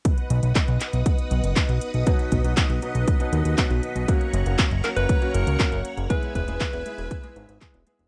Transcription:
<<
  \new Staff \with { instrumentName = "String machine" } { \time 4/4 \key b \major \tempo 4 = 119 << { <b' dis'' dis'''>1~ | <b' dis'' dis'''>1 | <cis'' ais'' cis'''>1 | <b' e'' e'''>1 | } \\ { fis''1~ | fis''1~ | fis''1 | gis''1 | } >> }
  \new Staff \with { instrumentName = "Alto saxophone" } { \time 4/4 \key b \major r1 | r1 | r4. ais'16 b'8. ais'4 r8 | b'8 b'2. r8 | }
  \new Staff \with { instrumentName = "Grand piano" } { \time 4/4 \key b \major r1 | <b, fis b dis' fis'>8. <b, fis b dis' fis'>16 r8 <b, fis b dis' fis'>8. <b, fis b dis' fis'>8. <b, fis b dis' fis'>4 | <fis ais cis' fis'>8. <fis ais cis' fis'>16 r8 <fis ais cis' fis'>8. <fis ais cis' fis'>8. <fis ais cis' fis'>4 | <gis b e' gis'>8. <gis b e' gis'>16 r8 <gis b e' gis'>8. <gis b e' gis'>8. <gis b e' gis'>16 r16 <gis b e' gis'>16 r16 | }
  \new Staff \with { instrumentName = "Analog synth bass" } { \clef bass \time 4/4 \key b \major r8 b,,16 b,,16 r16 b,,16 r16 b,,16 r8 b,,16 fis,,16 r16 b,,16 r16 b,,16 | r8 b,,16 b,,16 r16 b,,16 r16 b,,16 r8 dis,16 dis,16 r16 b,,16 r16 b,,16 | r8 fis,,16 fis,,16 r16 fis,,16 r16 fis,,16 r8 fis,,16 cis,16 r16 fis,,16 r16 fis,,16 | r8 e,,16 e,,16 r16 e,,16 r16 e,,16 r8 gis,,16 gis,,16 r16 e,,16 r16 e,,16 | }
  \new DrumStaff \with { instrumentName = "Drums" } \drummode { \time 4/4 <hh bd>16 hh16 hh16 hh16 <hc hh bd>16 hh16 <hc hh>16 hh16 <hh bd>16 hh16 hh16 hh16 <hc hh bd>16 hh16 hh16 hh16 | <hh bd>16 hh16 <hh bd>16 hh16 <hc hh bd>16 hh16 hh16 hh16 <hh bd>16 hh16 hh16 hh16 <hc hh bd>16 hh16 hh16 hh16 | <hh bd>16 hh16 hh16 hh16 <hc hh bd>16 hh16 <hc hh>16 hh16 <hh bd>16 hh16 hh16 hh16 <hc hh bd>16 hh16 hh16 hh16 | <hh bd>16 hh16 <hh bd>16 hh16 <hc hh bd>16 hh16 hh16 hh16 <hh bd>16 hh16 hh16 hh16 <hc hh bd>16 hh16 hh16 hh16 | }
>>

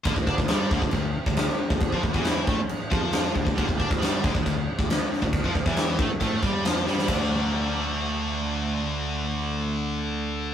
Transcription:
<<
  \new Staff \with { instrumentName = "Distorted electric guitar" } { \clef bass \time 4/4 \key d \minor \tempo 4 = 137 d16 d16 d'16 d16 g8 d16 d16 d8 r16 d8 r8 d16~ | d16 f16 d16 e8. a16 r8. f4 d16 d16 | d16 d16 d'16 d16 g8 d16 d16 d8 r16 d8 r8 d16~ | d16 f16 d16 e8. a16 r16 a8 g8 f8 g8 |
<d a d'>1~ | <d a d'>1 | }
  \new Staff \with { instrumentName = "Distorted electric guitar" } { \clef bass \time 4/4 \key d \minor d16 d16 d'16 d16 g8 d16 d16 d8 r16 d8 r8 d16~ | d16 f16 d16 e8. a16 r8. f4 d16 d16 | d16 d16 d'16 d16 g8 d16 d16 d8 r16 d8 r8 d16~ | d16 f16 d16 e8. a16 r16 a8 g8 f8 g8 |
<d a d'>1~ | <d a d'>1 | }
  \new Staff \with { instrumentName = "Fingered electric bass" } { \clef bass \time 4/4 \key d \minor d,16 d,16 d16 d,16 g,8 d,16 d,16 d,8 r16 d,8 r8 d,16~ | d,16 f,16 d,16 e,8. a,16 r8. f,4 d,16 d,16 | d,16 d,16 d16 d,16 g,8 d,16 d,16 d,8 r16 d,8 r8 d,16~ | d,16 f,16 d,16 e,8. a,16 r16 a,8 g,8 f,8 g,8 |
d,1~ | d,1 | }
  \new DrumStaff \with { instrumentName = "Drums" } \drummode { \time 4/4 <cymc bd>16 bd16 bd16 bd16 <cymc sn>8 bd16 bd16 <cymc bd>8. bd16 <cymc sn>16 sn8 bd16 | <cymc bd>16 bd16 bd16 bd16 <cymc sn>8 bd8 cymc8 bd8 <cymc sn>16 sn16 bd16 bd16 | <cymc bd>16 bd16 bd16 bd16 <cymc sn>8 bd16 bd16 <cymc bd>8. bd16 <cymc sn>8 sn16 bd16 | <cymc bd>16 bd16 bd16 bd16 <cymc sn>8 bd8 <cymc bd>8 bd8 <cymc sn>16 sn16 sn16 sn16 |
<cymc bd>4 r4 r4 r4 | r4 r4 r4 r4 | }
>>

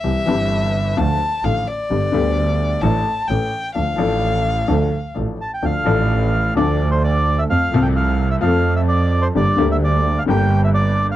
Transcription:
<<
  \new Staff \with { instrumentName = "Violin" } { \time 4/4 \key d \minor \tempo 4 = 129 e''2 a''4 f''8 d''8~ | d''2 a''4 g''4 | f''2. r4 | r1 |
r1 | r1 | }
  \new Staff \with { instrumentName = "Bandoneon" } { \time 4/4 \key d \minor r1 | r1 | r2. r8 a''16 g''16 | f''2 d''8. c''16 d''8. e''16 |
f''8. g''16 f''8. e''16 f''8. e''16 d''8. c''16 | d''8. e''16 d''8. f''16 g''8. e''16 d''8. f''16 | }
  \new Staff \with { instrumentName = "Upright piano" } { \clef bass \time 4/4 \key d \minor <c, c e g c' g'>8 <g,, g, e g c' g'>4. <d, d f a f'>8 r8 <a,, a, d f a f'>8 r8 | <g,, g, d g b g'>8 <d, d g b g'>4. <a,, a, e a d' a'>8 r8 <a,, a, e a cis' a'>8 r8 | <d, d f a d' a'>8 <a,, a, f a d' a'>4. <d, d f a d' a'>8 r8 <a,, a, f a d' a'>8 r8 | <d, d f a d' a'>8 <a,, a, f a d' a'>4. <d, d f a d' a'>2 |
<f, f a c' a'>8 <c, c f a c' a'>4. <f, f a c' a'>2 | <g,, g, d g bes g'>8 <d, d g bes g'>4. <g,, g, d g bes g'>2 | }
  \new Staff \with { instrumentName = "Double bass" } { \clef bass \time 4/4 \key d \minor c,8 g,,4. d,8 r8 a,,8 r8 | g,,8 d,4. a,,8 r8 a,,8 r8 | d,8 a,,4. d,8 r8 a,,8 r8 | d,8 a,,4. d,2 |
f,8 c,4. f,2 | g,,8 d,4. g,,2 | }
>>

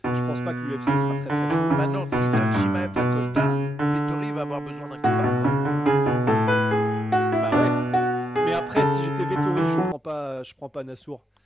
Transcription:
\new Staff \with { instrumentName = "Grand piano" } { \clef bass \time 6/8 \key fis \phrygian \tempo 4. = 48 << { b,4 cis8 d16 e16 cis8 b,16 a,16 | g,8 b,8 cis8 d4. | fis'4 gis'8 a'16 b'16 gis'8 fis'16 e'16 | d'8 fis'8 gis'8 a'4. | } \\ { r2. | r2. | a,16 b,16 cis16 d16 cis16 b,16 a,4. | b,4. cis8. d16 e16 fis16 | } >> }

